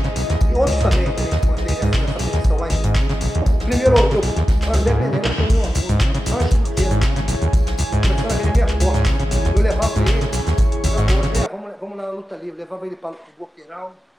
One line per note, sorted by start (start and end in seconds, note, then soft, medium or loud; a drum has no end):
0.00 4.99 E4 medium
0.00 4.99 G#4 medium
0.00 4.99 D#5 medium
0.00 4.99 G#5 medium
0.04 0.08 C#3 loud
0.04 snare medium
0.04 closed hi-hat soft
0.16 0.24 B1 medium
0.16 open hi-hat medium
0.16 tambourine medium
0.30 0.36 D#2 loud
0.30 snare soft
0.30 closed hi-hat medium
0.41 0.98 C#2 loud
0.41 0.46 C#2 medium
0.41 kick loud
0.41 closed hi-hat medium
0.41 tambourine medium
0.55 closed hi-hat soft
0.67 0.71 C#2 loud
0.67 open hi-hat loud
0.67 tambourine medium
0.80 0.94 G#2 medium
0.80 snare soft
0.80 closed hi-hat medium
0.92 1.04 C#3 loud
0.92 kick loud
0.92 snare loud
0.92 clap loud
0.92 closed hi-hat medium
0.92 tambourine medium
1.06 1.10 C#3 loud
1.06 closed hi-hat soft
1.18 1.25 B1 medium
1.18 open hi-hat medium
1.18 tambourine medium
1.31 1.38 D#2 loud
1.31 snare medium
1.31 closed hi-hat soft
1.43 1.52 C#2 loud
1.43 1.48 C#2 medium
1.43 kick loud
1.43 closed hi-hat medium
1.43 tambourine medium
1.57 1.64 B1 medium
1.57 snare soft
1.57 closed hi-hat soft
1.68 1.73 C#2 loud
1.68 open hi-hat loud
1.68 tambourine medium
1.82 1.90 C#2 medium
1.82 1.95 G#2 medium
1.82 closed hi-hat medium
1.82 closed hi-hat soft
1.94 2.05 C#3 loud
1.94 kick loud
1.94 snare loud
1.94 clap loud
1.94 closed hi-hat medium
1.94 tambourine medium
2.07 2.12 C#3 loud
2.07 snare medium
2.07 closed hi-hat soft
2.19 2.27 B1 medium
2.19 open hi-hat medium
2.19 tambourine medium
2.33 2.40 D#2 loud
2.33 snare soft
2.33 closed hi-hat medium
2.44 2.49 C#2 medium
2.44 kick loud
2.44 closed hi-hat medium
2.44 tambourine medium
2.58 closed hi-hat soft
2.70 3.27 G#1 medium
2.70 2.75 C#2 loud
2.70 snare soft
2.70 open hi-hat loud
2.70 tambourine medium
2.84 2.97 G#2 medium
2.84 closed hi-hat soft
2.84 closed hi-hat medium
2.95 3.07 C#3 loud
2.95 kick loud
2.95 snare loud
2.95 clap loud
2.95 closed hi-hat medium
2.95 tambourine medium
3.09 3.13 C#3 loud
3.09 snare medium
3.09 closed hi-hat soft
3.21 3.29 B1 medium
3.21 open hi-hat medium
3.21 tambourine medium
3.35 3.41 D#2 loud
3.35 closed hi-hat medium
3.46 3.55 C#2 loud
3.46 3.51 C#2 medium
3.46 kick loud
3.46 closed hi-hat medium
3.46 tambourine medium
3.60 3.68 B1 medium
3.60 snare medium
3.60 closed hi-hat soft
3.71 3.77 C#2 loud
3.71 open hi-hat loud
3.71 tambourine medium
3.86 3.93 C#2 medium
3.86 3.99 G#2 medium
3.86 closed hi-hat medium
3.97 4.09 C#3 loud
3.97 kick loud
3.97 snare loud
3.97 clap loud
3.97 closed hi-hat medium
3.97 tambourine medium
4.11 4.15 C#3 loud
4.11 snare medium
4.11 closed hi-hat soft
4.23 4.30 B1 medium
4.23 open hi-hat medium
4.23 tambourine medium
4.37 4.43 D#2 loud
4.37 snare soft
4.37 closed hi-hat medium
4.48 4.99 C#2 loud
4.48 4.53 C#2 medium
4.48 kick loud
4.48 snare loud
4.48 closed hi-hat medium
4.48 tambourine medium
4.62 snare loud
4.62 clap soft
4.62 closed hi-hat soft
4.62 tambourine medium
4.74 4.78 C#2 loud
4.74 snare loud
4.74 open hi-hat loud
4.74 tambourine medium
4.87 5.01 G#2 medium
4.87 snare soft
4.87 closed hi-hat medium
4.99 5.10 C#3 loud
5.13 5.17 C#3 loud
5.24 5.32 B1 medium
5.24 clap medium
5.38 5.45 D#2 loud
5.50 5.54 C#2 medium
5.50 5.59 C#2 loud
5.50 11.46 E4 medium
5.50 kick loud
5.50 closed hi-hat medium
5.50 crash loud
5.50 tambourine medium
5.50 cabasa soft
5.63 5.71 B1 medium
5.63 snare soft
5.63 closed hi-hat medium
5.63 cabasa soft
5.75 5.80 C#2 loud
5.75 open hi-hat loud
5.75 tambourine medium
5.75 cabasa medium
5.89 5.97 C#2 medium
5.89 6.02 G#2 medium
5.89 closed hi-hat soft
5.89 cabasa soft
6.00 6.12 C#3 loud
6.00 11.46 G#4 medium
6.00 kick loud
6.00 snare loud
6.00 clap loud
6.00 closed hi-hat medium
6.00 tambourine medium
6.00 cabasa soft
6.14 6.18 C#3 loud
6.14 snare medium
6.14 closed hi-hat medium
6.14 cabasa soft
6.25 6.34 B1 medium
6.25 10.35 G#5 medium
6.25 open hi-hat medium
6.25 tambourine medium
6.25 cabasa medium
6.40 6.46 D#2 loud
6.40 11.46 C#5 medium
6.40 snare soft
6.40 closed hi-hat soft
6.40 cabasa soft
6.51 6.56 C#2 medium
6.51 kick loud
6.51 closed hi-hat medium
6.51 tambourine medium
6.51 cabasa soft
6.65 closed hi-hat medium
6.65 cabasa soft
6.76 7.34 G#1 medium
6.76 6.82 C#2 loud
6.76 snare soft
6.76 open hi-hat loud
6.76 tambourine medium
6.76 cabasa medium
6.91 7.04 G#2 medium
6.91 closed hi-hat soft
6.91 cabasa soft
7.02 7.14 C#3 loud
7.02 kick loud
7.02 snare loud
7.02 clap loud
7.02 closed hi-hat medium
7.02 tambourine medium
7.02 cabasa soft
7.16 7.20 C#3 loud
7.16 snare medium
7.16 closed hi-hat medium
7.16 cabasa soft
7.28 7.35 B1 medium
7.28 open hi-hat medium
7.28 tambourine medium
7.28 cabasa medium
7.42 7.48 D#2 loud
7.42 closed hi-hat soft
7.42 cabasa soft
7.53 7.62 C#2 loud
7.53 7.58 C#2 medium
7.53 kick loud
7.53 closed hi-hat medium
7.53 tambourine medium
7.53 cabasa soft
7.67 7.75 B1 medium
7.67 snare medium
7.67 closed hi-hat medium
7.67 cabasa soft
7.78 7.83 C#2 loud
7.78 open hi-hat loud
7.78 tambourine medium
7.78 cabasa medium
7.92 8.00 C#2 medium
7.92 8.06 G#2 medium
7.92 closed hi-hat soft
7.92 cabasa soft
8.04 8.15 C#3 loud
8.04 kick loud
8.04 snare loud
8.04 clap loud
8.04 closed hi-hat medium
8.04 tambourine medium
8.04 cabasa soft
8.18 8.22 C#3 loud
8.18 snare medium
8.18 closed hi-hat medium
8.18 cabasa soft
8.29 8.37 B1 medium
8.29 open hi-hat loud
8.29 tambourine medium
8.29 cabasa medium
8.43 8.50 D#2 loud
8.43 closed hi-hat soft
8.43 cabasa soft
8.55 9.12 C#2 loud
8.55 8.60 C#2 medium
8.55 kick loud
8.55 closed hi-hat medium
8.55 tambourine medium
8.55 cabasa soft
8.68 snare soft
8.68 clap soft
8.68 closed hi-hat medium
8.68 cabasa soft
8.80 8.85 C#2 loud
8.80 open hi-hat loud
8.80 tambourine medium
8.80 cabasa medium
8.94 9.07 G#2 medium
8.94 snare soft
8.94 closed hi-hat soft
8.94 cabasa soft
9.05 9.17 C#3 loud
9.05 kick loud
9.05 snare loud
9.05 clap loud
9.05 closed hi-hat medium
9.05 tambourine medium
9.05 cabasa soft
9.20 9.50 G#1 medium
9.20 9.23 C#3 loud
9.20 closed hi-hat medium
9.20 cabasa soft
9.31 9.39 B1 medium
9.31 open hi-hat loud
9.31 tambourine medium
9.31 cabasa medium
9.45 9.51 D#2 loud
9.45 snare medium
9.45 closed hi-hat soft
9.45 cabasa soft
9.57 9.66 C#2 loud
9.57 9.61 C#2 medium
9.57 kick loud
9.57 closed hi-hat medium
9.57 tambourine medium
9.57 cabasa soft
9.70 9.78 B1 medium
9.70 snare soft
9.70 closed hi-hat medium
9.70 cabasa soft
9.82 9.87 C#2 loud
9.82 open hi-hat loud
9.82 tambourine medium
9.82 cabasa medium
9.95 10.03 C#2 medium
9.95 10.09 G#2 medium
9.95 closed hi-hat soft
9.95 cabasa soft
10.07 10.19 C#3 loud
10.07 kick loud
10.07 snare loud
10.07 clap loud
10.07 closed hi-hat medium
10.07 tambourine medium
10.07 cabasa soft
10.21 10.25 C#3 loud
10.21 snare medium
10.21 closed hi-hat medium
10.21 cabasa soft
10.32 10.40 B1 medium
10.32 11.46 C#6 medium
10.32 open hi-hat loud
10.32 tambourine medium
10.32 cabasa medium
10.47 10.53 D#2 loud
10.47 snare soft
10.47 closed hi-hat soft
10.47 cabasa soft
10.58 10.63 C#2 medium
10.58 kick loud
10.58 closed hi-hat medium
10.58 tambourine medium
10.58 cabasa soft
10.72 closed hi-hat medium
10.72 cabasa soft
10.84 11.41 G#1 medium
10.84 10.88 C#2 loud
10.84 snare soft
10.84 open hi-hat loud
10.84 tambourine medium
10.84 cabasa medium
10.97 11.11 G#2 medium
10.97 closed hi-hat soft
10.97 cabasa soft
11.09 11.21 C#3 loud
11.09 kick loud
11.09 snare loud
11.09 clap loud
11.09 closed hi-hat medium
11.09 tambourine loud
11.09 cabasa soft
11.23 11.27 C#3 loud
11.23 snare medium
11.23 closed hi-hat soft
11.23 cabasa soft
11.35 11.42 B1 medium
11.35 open hi-hat loud
11.35 tambourine medium
11.35 cabasa medium